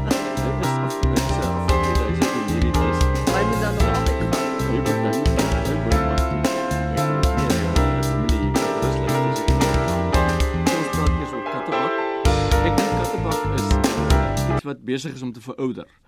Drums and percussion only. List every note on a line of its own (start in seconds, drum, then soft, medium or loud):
0.11 snare loud
0.11 closed hi-hat medium
0.37 closed hi-hat medium
0.63 closed hi-hat medium
0.90 closed hi-hat medium
1.03 kick medium
1.16 snare loud
1.16 closed hi-hat loud
1.29 kick medium
1.42 closed hi-hat medium
1.69 kick loud
1.69 closed hi-hat medium
1.82 snare soft
1.95 kick medium
1.95 closed hi-hat medium
2.22 snare loud
2.22 closed hi-hat medium
2.48 closed hi-hat medium
2.62 kick medium
2.74 kick medium
2.74 closed hi-hat medium
3.01 kick loud
3.01 closed hi-hat medium
3.14 snare soft
3.27 snare loud
3.27 closed hi-hat loud
3.53 open hi-hat medium
3.80 kick loud
3.80 closed hi-hat medium
3.93 snare soft
4.06 kick medium
4.06 closed hi-hat medium
4.33 snare loud
4.33 closed hi-hat medium
4.59 closed hi-hat medium
4.86 closed hi-hat medium
5.13 closed hi-hat medium
5.26 kick medium
5.26 snare soft
5.39 snare loud
5.39 closed hi-hat loud
5.52 kick medium
5.65 closed hi-hat medium
5.92 kick loud
5.92 closed hi-hat medium
6.18 kick medium
6.18 closed hi-hat medium
6.44 snare loud
6.44 closed hi-hat medium
6.71 closed hi-hat medium
6.97 closed hi-hat medium
7.23 kick loud
7.23 closed hi-hat medium
7.37 snare soft
7.50 snare loud
7.50 closed hi-hat loud
7.76 kick loud
7.76 closed hi-hat medium
8.03 closed hi-hat medium
8.29 kick medium
8.29 closed hi-hat medium
8.56 snare loud
8.56 closed hi-hat medium
8.82 closed hi-hat medium
9.09 closed hi-hat medium
9.36 closed hi-hat medium
9.48 kick medium
9.48 snare soft
9.61 snare loud
9.61 closed hi-hat loud
9.74 kick medium
9.88 closed hi-hat medium
10.14 kick loud
10.14 closed hi-hat medium
10.28 snare soft
10.40 kick medium
10.40 closed hi-hat medium
10.67 snare loud
10.67 closed hi-hat medium
10.93 closed hi-hat medium
11.07 kick medium
12.25 kick loud
12.25 crash loud
12.52 kick medium
12.52 closed hi-hat medium
12.78 snare loud
12.78 closed hi-hat medium
13.04 closed hi-hat medium
13.32 closed hi-hat medium
13.58 closed hi-hat medium
13.71 kick medium
13.84 snare loud
13.84 closed hi-hat loud
14.10 kick loud
14.10 closed hi-hat medium
14.37 closed hi-hat medium